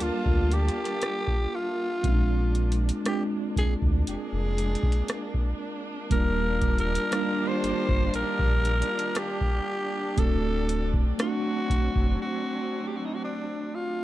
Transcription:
0.00 0.11 D2 soft
0.00 2.00 G3 medium
0.00 0.79 A#3 medium
0.00 2.00 A#3 medium
0.00 0.80 D4 medium
0.00 2.00 D4 medium
0.00 0.80 F4 medium
0.00 2.00 F4 medium
0.00 0.55 F4 medium
0.00 0.81 A#4 medium
0.00 2.00 A5 medium
0.00 closed hi-hat medium
0.26 0.70 D2 medium
0.26 kick medium
0.51 1.57 G4 loud
0.51 closed hi-hat medium
0.69 closed hi-hat medium
0.85 closed hi-hat medium
1.02 cross-stick loud
1.02 closed hi-hat medium
1.28 kick medium
1.55 2.80 F4 medium
2.03 2.92 A#1 loud
2.03 2.94 G#3 medium
2.03 6.06 G#3 medium
2.03 10.13 A#3 medium
2.03 2.95 C4 medium
2.03 2.11 C#4 medium
2.03 14.03 D4 medium
2.03 2.96 F4 medium
2.03 kick loud
2.03 closed hi-hat medium
2.12 2.98 D4 medium
2.55 closed hi-hat soft
2.72 closed hi-hat medium
2.89 closed hi-hat medium
3.04 4.86 G#3 medium
3.04 4.87 C4 medium
3.04 4.87 D4 medium
3.04 4.88 F4 medium
3.04 3.23 G4 medium
3.04 cross-stick loud
3.04 closed hi-hat medium
3.56 3.67 D2 soft
3.56 3.74 G#4 medium
3.56 kick medium
3.56 closed hi-hat medium
3.82 4.04 D2 medium
3.82 kick medium
4.07 4.17 F1 soft
4.07 5.57 G#4 medium
4.07 closed hi-hat medium
4.33 4.77 F1 medium
4.58 closed hi-hat medium
4.75 closed hi-hat medium
4.83 kick medium
4.92 closed hi-hat medium
5.08 cross-stick loud
5.08 closed hi-hat medium
5.34 kick medium
6.10 6.98 D#1 loud
6.10 10.14 D#3 medium
6.10 7.01 G3 medium
6.10 7.01 A#3 medium
6.10 7.02 D4 medium
6.10 10.14 F4 medium
6.10 7.03 F4 medium
6.10 10.14 G4 medium
6.10 6.75 A#4 medium
6.10 kick loud
6.10 closed hi-hat medium
6.62 kick medium
6.62 closed hi-hat soft
6.78 7.49 A#4 loud
6.78 closed hi-hat medium
6.95 closed hi-hat medium
7.11 8.93 G3 medium
7.11 8.93 A#3 medium
7.11 8.94 D4 medium
7.11 8.95 F4 medium
7.11 cross-stick loud
7.11 closed hi-hat medium
7.48 8.15 C5 loud
7.63 7.73 G1 soft
7.63 closed hi-hat medium
7.89 8.11 G1 medium
7.89 kick medium
8.14 8.24 A#1 soft
8.14 9.19 A#4 loud
8.14 closed hi-hat medium
8.39 8.83 A#1 medium
8.39 kick medium
8.65 closed hi-hat medium
8.82 closed hi-hat medium
8.99 closed hi-hat medium
9.15 10.20 G4 loud
9.15 cross-stick loud
9.15 closed hi-hat medium
9.41 kick medium
10.16 11.05 D1 loud
10.16 14.03 F#3 medium
10.16 11.07 A3 medium
10.16 14.03 C4 medium
10.16 11.08 C4 medium
10.16 11.09 D4 medium
10.16 10.93 A4 medium
10.16 kick loud
10.16 closed hi-hat medium
10.20 11.09 F#4 medium
10.69 closed hi-hat medium
10.94 kick medium
11.18 13.00 A3 medium
11.18 13.00 C4 medium
11.18 13.01 D4 medium
11.18 12.18 F#4 medium
11.18 13.02 F#4 medium
11.18 cross-stick loud
11.18 closed hi-hat medium
11.70 11.80 F#1 soft
11.70 kick medium
11.70 closed hi-hat medium
11.96 12.17 F#1 medium
11.96 kick medium
12.22 12.89 F#4 medium
12.87 12.98 G4 medium
12.97 13.07 F#4 medium
13.05 13.16 D#4 medium
13.15 13.23 F#4 medium
13.24 13.76 D4 medium
13.75 14.03 F4 loud

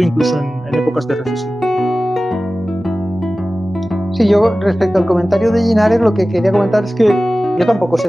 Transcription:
0.00 0.19 A#2 medium
0.00 0.18 A#3 soft
0.00 0.18 E4 soft
0.00 0.20 C#5 medium
0.19 0.71 B2 medium
0.19 2.29 B3 soft
0.19 1.77 D#4 soft
0.19 1.10 F#4 soft
0.19 0.72 B4 loud
0.72 1.24 B2 medium
0.72 0.89 B4 medium
1.10 1.20 A4 medium
1.25 1.76 B2 medium
1.25 2.15 G#4 medium
1.62 2.31 F#4 medium
1.77 2.31 B2 medium
1.77 2.29 D#4 soft
2.16 4.79 A#4 medium
2.31 2.84 F#2 medium
2.31 4.40 A#3 soft
2.31 2.67 E4 soft
2.68 2.85 E4 soft
2.85 3.37 F#2 medium
2.85 3.22 E4 soft
3.22 3.74 E4 soft
3.38 3.89 F#2 medium
3.75 3.90 E4 soft
3.90 4.43 F#2 medium
3.90 4.26 E4 soft
4.28 4.41 E4 soft
4.44 4.95 F#2 medium
4.44 5.32 C#5 medium
4.80 6.55 F#4 medium
4.96 5.48 F#2 medium
4.96 5.85 E4 medium
5.33 6.52 C#5 medium
5.49 6.01 F#2 medium
5.86 6.52 E4 medium
6.02 6.37 G#2 medium
6.38 6.54 A#2 medium
6.54 7.07 B2 medium
6.54 8.05 B3 medium
6.54 7.43 D#4 soft
6.54 8.05 A4 soft
6.54 7.10 B4 soft
7.07 7.59 B2 medium
7.07 7.60 F#4 medium
7.44 8.05 D#4 soft
7.59 8.05 B2 medium
7.59 7.77 D#5 medium
7.99 8.05 C#5 medium

